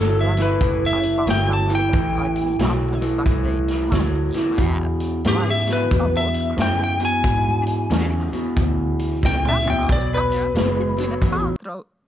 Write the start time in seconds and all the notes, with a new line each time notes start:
Already playing: G1 A2 F#3 A4
0.21 E5
0.37 A2 E3, snare, closed hi-hat
0.42 B4
0.61 F#1 A2 E3, kick, closed hi-hat
0.86 E5
1.03 closed hi-hat
1.27 G1 A2 F#3 G5, snare, closed hi-hat
1.53 A5
1.69 A2 E3, closed hi-hat
1.75 G5
1.93 A1 A2 E3, kick, closed hi-hat
2.35 closed hi-hat
2.59 B1 A2 F#3, snare, closed hi-hat
3.01 A2 E3, closed hi-hat
3.26 C2 A2 E3, kick, closed hi-hat
3.68 snare, closed hi-hat
3.92 D2 A2 F#3, kick, snare, closed hi-hat
4.34 A2 E3, snare, closed hi-hat
4.58 E2 B2, kick, closed hi-hat
5.00 closed hi-hat
5.24 E2 G#2 C#3 G4, snare, closed hi-hat
5.50 E5
5.67 E2 B2, snare, closed hi-hat
5.73 B4
5.91 E2 B2, kick, closed hi-hat
6.17 E5
6.34 closed hi-hat
6.58 E2 F#2 C#3, snare, closed hi-hat
6.62 G5
6.84 G5
7.00 E2 B2, closed hi-hat
7.05 G#5
7.24 E2 G#2 B2, kick, closed hi-hat
7.67 closed hi-hat
7.90 E2 C#3, snare, closed hi-hat
8.33 E2 B2, muted fingered electric bass stroke, closed hi-hat
8.56 D2 E2 B2, kick, closed hi-hat
8.99 closed hi-hat
9.23 C#2 E2 C#3 G5, kick, snare
9.45 E5, mid tom
9.65 E2 B2, floor tom
9.70 G5
9.89 B1 B2 F#3 D5, kick, closed hi-hat
10.14 B4
10.32 closed hi-hat
10.55 F#1 B2 G#3, snare, closed hi-hat
10.98 B2 F#3, closed hi-hat
11.21 A1 B2 F#3, kick, closed hi-hat